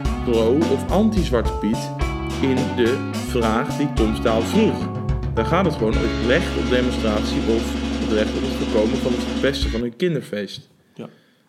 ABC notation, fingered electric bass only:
X:1
M:7/8
L:1/16
Q:1/4=107
K:C#phr
V:1 name="Fingered electric bass" clef=bass
C,,3 F,,3 G,,3 C,,2 z C,2 | C,,3 F,,3 G,,3 C,,2 z C,2 | C,,3 F,,3 G,,3 C,,2 z C,2 | C,,12- C,,2- |
C,,12- C,, z |]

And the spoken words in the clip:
pro of anti-Zwarte Piet in de vraag die Tom Staal vroeg. Daar gaat het gewoon om het recht op demonstratie of het recht op het voorkomen van het verpesten van een kinderfeest.